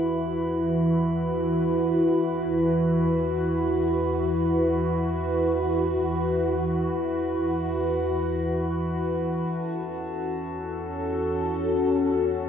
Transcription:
0.00 9.43 E2 medium
0.00 9.46 E3 medium
0.00 11.34 E4 medium
0.00 12.49 F#4 medium
0.00 9.47 B4 medium
0.00 9.47 B5 soft
9.43 12.49 E2 medium
9.43 12.49 C#4 medium
9.43 12.49 A4 medium
9.43 12.49 A5 medium
9.81 12.49 A4 medium

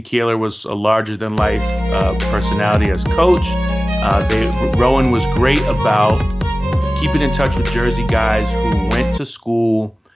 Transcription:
1.38 1.98 A#1 loud
1.38 1.78 F3 medium
1.38 1.57 A#4 medium
1.38 1.97 F5 loud
1.38 kick loud
1.38 closed hi-hat medium
1.58 2.00 G#3 medium
1.58 1.78 C5 medium
1.69 closed hi-hat medium
1.80 2.21 F3 medium
1.80 2.19 A#4 medium
2.01 2.55 A#1 loud
2.01 2.42 G#3 medium
2.01 2.21 F#5 medium
2.01 kick medium
2.01 closed hi-hat medium
2.21 3.04 F3 medium
2.21 2.41 C5 medium
2.21 2.42 G#5 medium
2.21 snare loud
2.21 clap medium
2.43 2.84 G#3 medium
2.43 2.61 A#4 loud
2.43 2.63 C6 medium
2.53 2.73 A#2 loud
2.53 closed hi-hat medium
2.64 2.82 G#4 medium
2.64 closed hi-hat medium
2.74 2.84 C#2 loud
2.74 kick loud
2.85 3.05 A#1 loud
2.85 3.25 G#3 medium
2.85 kick loud
2.95 closed hi-hat medium
3.05 3.28 A#1 loud
3.05 3.46 F3 medium
3.05 3.24 A#4 medium
3.05 kick loud
3.05 closed hi-hat medium
3.26 3.37 C#2 loud
3.26 3.67 G#3 medium
3.26 3.45 C5 medium
3.26 3.66 A#5 medium
3.37 4.08 A#1 loud
3.37 kick loud
3.37 closed hi-hat medium
3.47 3.89 F3 medium
3.47 3.87 C#5 medium
3.68 4.09 G#3 medium
3.68 4.69 G#5 medium
3.68 closed hi-hat medium
3.90 4.74 F3 medium
3.90 4.08 D#5 medium
4.10 4.21 A#1 loud
4.10 4.51 G#3 medium
4.10 4.29 C#5 medium
4.10 kick medium
4.21 4.71 A#1 loud
4.21 kick medium
4.21 closed hi-hat medium
4.31 4.50 C#5 medium
4.31 snare loud
4.31 clap medium
4.31 closed hi-hat medium
4.52 4.73 G#3 medium
4.52 4.71 C5 medium
4.52 closed hi-hat medium
4.73 5.06 F#1 loud
4.73 5.14 C#3 medium
4.73 4.92 A#4 loud
4.73 5.33 F#5 loud
4.73 kick loud
4.73 closed hi-hat medium
4.94 5.35 F#3 medium
4.94 5.13 C5 medium
5.05 5.22 F#2 loud
5.05 closed hi-hat medium
5.15 5.56 C#3 medium
5.15 5.55 A#4 medium
5.21 5.36 F#1 loud
5.36 5.80 F#1 loud
5.36 5.77 F#3 loud
5.36 5.56 G#5 medium
5.36 kick medium
5.36 closed hi-hat medium
5.57 6.40 C#3 medium
5.57 5.76 C5 medium
5.57 5.77 A#5 loud
5.57 snare loud
5.57 clap medium
5.78 6.08 A#2 loud
5.78 6.19 F#3 medium
5.78 5.97 A#4 loud
5.78 5.98 C#6 medium
5.89 closed hi-hat medium
5.99 6.18 G#4 medium
5.99 closed hi-hat medium
6.10 6.20 F#1 loud
6.10 kick loud
6.20 6.40 F#1 loud
6.20 6.61 F#3 medium
6.20 kick loud
6.30 closed hi-hat medium
6.41 6.64 F#1 loud
6.41 6.82 C#3 loud
6.41 6.60 A#4 loud
6.41 kick loud
6.41 closed hi-hat medium
6.62 6.72 F#2 loud
6.62 7.03 F#3 medium
6.62 6.81 C5 medium
6.62 7.02 C6 medium
6.73 7.16 C#2 loud
6.73 kick loud
6.73 closed hi-hat medium
6.83 7.24 C#3 medium
6.83 7.42 C#5 medium
7.04 7.45 F#3 loud
7.04 7.63 A#5 medium
7.04 closed hi-hat medium
7.15 7.45 F1 medium
7.25 8.09 C#3 medium
7.46 7.56 F#1 loud
7.46 7.87 F#3 medium
7.46 8.05 A#4 medium
7.46 kick medium
7.46 cross-stick loud
7.57 8.07 F#1 loud
7.57 kick medium
7.57 closed hi-hat medium
7.67 snare loud
7.67 clap medium
7.67 closed hi-hat medium
7.88 8.09 F#3 medium
7.88 closed hi-hat medium
8.09 8.70 A#1 loud
8.09 8.50 F3 medium
8.09 8.28 A#4 loud
8.09 8.68 F5 loud
8.09 kick loud
8.09 closed hi-hat medium
8.30 8.71 G#3 medium
8.30 8.49 C5 medium
8.41 closed hi-hat medium
8.51 8.92 F3 medium
8.51 8.91 A#4 medium
8.72 9.18 A#1 loud
8.72 9.13 G#3 medium
8.72 8.92 F#5 medium
8.72 kick medium
8.72 closed hi-hat medium
8.93 9.18 F3 medium
8.93 9.12 C5 medium
8.93 9.13 G#5 medium
8.93 snare loud
8.93 clap medium
9.14 9.18 G#3 medium
9.14 9.18 A#4 loud
9.14 9.18 C6 medium

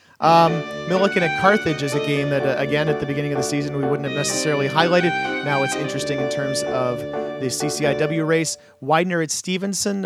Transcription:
0.22 0.51 D2 medium
0.22 0.49 D#5 medium
0.47 0.59 A3 medium
0.47 0.59 D4 medium
0.47 0.59 F#4 medium
0.47 0.98 D5 medium
0.70 0.99 D2 medium
0.94 1.07 A3 medium
0.94 1.07 D4 soft
0.94 1.07 F#4 medium
0.94 1.21 F#5 medium
1.18 1.47 D2 medium
1.18 1.46 G5 medium
1.43 1.55 A3 medium
1.43 1.55 D4 medium
1.43 1.55 F#4 medium
1.43 1.67 F#5 medium
1.65 1.87 D2 medium
1.65 1.79 D#5 medium
1.81 1.95 D5 medium
1.92 2.03 A3 medium
1.92 2.03 D4 medium
1.92 2.03 A4 medium
1.92 2.18 D#5 medium
2.02 2.09 D2 medium
2.13 2.42 D2 medium
2.13 3.83 D5 medium
2.40 2.51 A3 medium
2.40 2.51 D4 medium
2.40 2.51 F#4 medium
2.61 2.90 D2 medium
2.87 2.99 A3 medium
2.87 2.99 D4 medium
2.87 2.99 F#4 medium
3.09 3.38 D2 medium
3.35 3.46 A3 medium
3.35 3.47 D4 medium
3.35 3.47 F#4 medium
3.57 3.79 D2 medium
3.82 3.94 A3 medium
3.82 3.94 D4 medium
3.82 3.94 F#4 medium
3.93 4.00 D2 medium
4.05 4.33 C2 medium
4.05 4.30 D#5 medium
4.29 4.41 C4 medium
4.29 4.41 D#4 medium
4.29 4.42 G4 medium
4.29 4.76 D5 medium
4.52 4.81 C2 medium
4.77 4.89 C4 medium
4.77 4.89 D#4 medium
4.77 4.89 G4 medium
4.77 5.02 F#5 medium
4.99 5.28 C2 medium
4.99 5.26 G5 medium
5.24 5.36 C4 medium
5.24 5.36 D#4 medium
5.24 5.36 G4 medium
5.24 5.47 F#5 medium
5.47 5.69 C2 medium
5.47 5.73 G5 medium
5.71 5.83 C4 medium
5.71 5.83 D#4 medium
5.71 5.83 G4 medium
5.71 5.86 D#5 medium
5.82 5.90 C2 medium
5.82 7.36 D5 medium
5.94 6.22 D2 medium
6.18 6.30 A3 medium
6.18 6.30 D4 medium
6.18 6.30 F#4 medium
6.41 6.70 D2 medium
6.66 6.77 A3 medium
6.66 6.77 D4 medium
6.66 6.78 F#4 medium
6.88 7.16 D2 medium
7.13 7.24 A3 medium
7.13 7.24 D4 medium
7.13 7.24 F#4 medium
7.35 7.56 D2 medium
7.60 7.71 A3 medium
7.60 7.71 D4 medium
7.60 7.71 F#4 medium
7.70 7.77 D2 medium
7.81 8.03 D2 medium
7.81 8.04 A3 medium
7.81 8.05 D4 medium
7.81 8.05 F#4 medium
7.81 8.03 D5 medium

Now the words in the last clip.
Um, Millikin at Carthage is a game that, uh, again, at the beginning of the season, we wouldn't have necessarily highlighted. Now it's interesting in terms of the CCIW race. Widener at Stevenson.